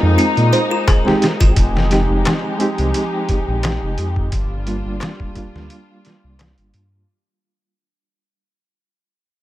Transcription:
Already playing: G#3 A#3 C4 D#4 F4
0.03 F2
0.18 C4, closed hi-hat
0.37 A#2, closed hi-hat
0.53 C5, closed hi-hat
0.71 F4
0.88 G#4, kick, closed hi-hat, darbuka tek
1.05 G#3 C4 D#4 G4, snare
1.22 snare, closed hi-hat
1.40 G#1 F4, kick, closed hi-hat
1.56 F1 F3 G#3 D#4 G4, kick, closed hi-hat
1.77 snare
1.90 G#3 C4 D#4 G4, snare, closed hi-hat
2.10 F1
2.25 snare, closed hi-hat, darbuka tek
2.58 G#3 C4 D#4 G4, closed hi-hat
2.78 C2, closed hi-hat
2.94 closed hi-hat
3.29 kick, closed hi-hat
3.48 A#1
3.63 snare, closed hi-hat, darbuka tek
3.82 F1
3.98 F2, closed hi-hat
4.16 kick
4.32 G1 G3 D4 F4, kick, closed hi-hat
4.66 G3 A#3 D4 F4, closed hi-hat
4.86 G1
5.00 snare, closed hi-hat, darbuka tek
5.20 kick
5.34 G3 A#3 D4 F4, kick, closed hi-hat
5.55 D2, snare
5.70 closed hi-hat
6.05 snare, closed hi-hat
6.24 C2
6.39 snare, closed hi-hat, darbuka tek
6.58 G1, closed hi-hat
6.74 G2, closed hi-hat

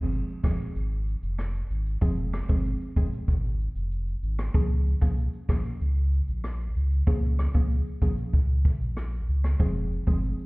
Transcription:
Already playing: G1 F3 G#3 C4 G#4
0.12 shaker
0.28 shaker
0.44 F1 F3 G#3 C4 G#4, kick, cross-stick, shaker
0.60 shaker
0.75 G#1, shaker
0.91 shaker
1.07 shaker
1.23 F1, shaker
1.39 cross-stick, shaker
1.55 shaker
1.70 G#1, shaker
1.86 shaker
2.01 F1 F3 G#3 C4 G#4, kick, shaker
2.18 shaker
2.33 cross-stick, shaker
2.49 G1 F3 G#3 C4 G#4, kick, shaker
2.65 shaker
2.81 shaker
2.96 F1 F3 G#3 C4 G#4, kick, shaker
3.12 shaker
3.28 G#1, kick, shaker
3.44 shaker
3.60 shaker
3.75 F1, shaker
3.91 shaker
4.07 shaker
4.23 G#1, shaker
4.39 cross-stick, shaker
4.54 C#2 F3 A#3 C#4 G#4, kick, shaker
4.70 shaker
4.86 shaker
5.01 C2 F3 A#3 C#4 G#4, kick, shaker
5.18 shaker
5.33 shaker
5.49 A#1 F3 A#3 C#4 G#4, kick, cross-stick, shaker
5.65 shaker
5.81 C#2, shaker
5.97 shaker
6.12 shaker
6.28 A#1, shaker
6.44 cross-stick, shaker
6.60 shaker
6.76 C#2, shaker
6.91 shaker
7.07 C#2 F3 A#3 C#4 G#4, kick, shaker
7.23 shaker
7.39 cross-stick, shaker
7.54 C#2 F3 A#3 C#4 G#4, kick, shaker
7.70 shaker
7.86 shaker
8.02 A#1 F3 A#3 C#4 G#4, kick, shaker
8.18 shaker
8.33 C#2, kick, shaker
8.49 shaker
8.65 kick, shaker
8.81 A#1, shaker
8.97 cross-stick, shaker
9.13 shaker
9.28 C#2, shaker
9.44 cross-stick, shaker
9.59 F1 F3 G#3 C4 G#4, kick, shaker
9.76 shaker
9.92 shaker
10.07 G1 F3 G#3 C4 G#4, kick, shaker
10.23 shaker
10.39 shaker

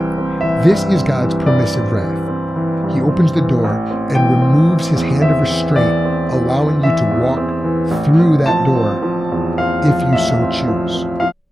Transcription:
Already playing: C2 E3 C4 G5
0.18 C4
0.41 E3 E5
0.70 G2
0.95 C4
1.22 E3
1.46 G2 D5
1.75 C4
2.02 E3
2.28 C4
2.56 E3
2.84 G2
3.09 C4
3.36 E3
3.64 A1
3.91 C4
4.15 E3 G5
4.42 C4
4.69 E3
4.96 E2
5.22 C4 E5
5.50 E3
5.76 E2 D5
6.05 C4
6.32 E3
6.59 C4
6.83 E3 E5
7.11 E2
7.37 C4
7.64 E3
7.91 A1
8.19 C4
8.46 F3 A5
8.75 C4
9.03 F3
9.32 E2
9.58 C4 F5
9.88 F3
10.13 A1 E5
10.42 C4
10.68 F3
10.95 C4
11.20 F3 F5

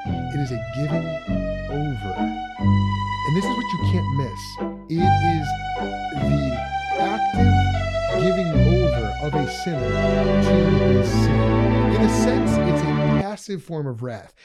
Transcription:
0.07 E1 E2 F#5
0.51 E5
0.90 B3 D4 E4 G4
1.30 F#1 F#2 D#5
1.73 F#5
2.18 A3 D#4 A4
2.61 G1 G2 B5
3.42 G3 E4 G4 B4
3.79 G1 G2
4.60 G3 E4 G4 B4
4.98 G1 G2 G5
5.41 F#5
5.78 G3 D4 G4 B4
6.18 C#2 E5
6.58 G5
6.95 G3 E4 G4 C#5
7.36 F#1 F#2 F#5
7.76 E5
8.12 F#3 F#4 A4 C#5
8.53 B1 B2 D5
8.94 F#5
9.35 F#3 F#4 A4 B4 F#5
9.76 G1 G2 G3 F#4 G4 B4 E5
10.20 D5
11.09 A1 A2 B3 E4 G4 A4 C#5
11.60 D5
11.72 C#5
11.81 B4
11.90 C#5
12.02 E5
12.48 D2 D3 A3 D4 F#4 A4 D5

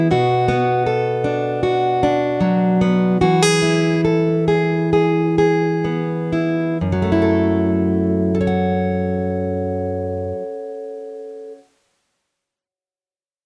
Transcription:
Already playing: E3 B3
0.11 B2 F#4
0.48 B3
0.86 A4
1.24 D4
1.63 F#4
2.03 D4
2.40 F#3
2.81 B3
3.21 E3 F#4
3.43 G#4
3.62 E4
4.05 A4
4.48 G#4
4.93 G#4
5.38 G#4
5.84 B3
6.33 E4
6.81 F#2
6.92 F#3
7.02 A3
7.12 E4
7.22 A4
8.35 A4
8.41 C#5
8.47 F#5

